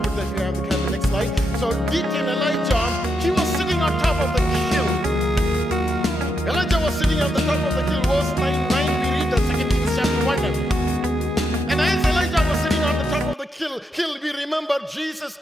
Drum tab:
CC |----------------|x---------------|----------------|----------------|
HH |xxxx-xxxxxxx----|-xxx-xxxxxxx-xxx|xxxx-xxxxxxx-xxx|xxxx-xxxxxxx-xxx|
TB |----------------|----x-------x---|----x-------x---|----x-------x---|
SD |----o-----------|----o-------o---|----o-------o---|----o-------o---|
BD |o-----o-o-------|o-------o-o-----|o-------o-o-----|o-------o-o-----|

CC |----------------|
HH |xxxx-xxxxxxx-xox|
TB |----x-------x---|
SD |----o-------o---|
BD |o-------o-o-----|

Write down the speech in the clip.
put have the, have the next slide. So, detain Elijah, he was sitting on top of the hill. Elijah was sitting on the top of the hill. Verse 9, 9 we read that 2 Kings chapter 1. And as Elijah was sitting on the top of the hill, hill, we remember Jesus,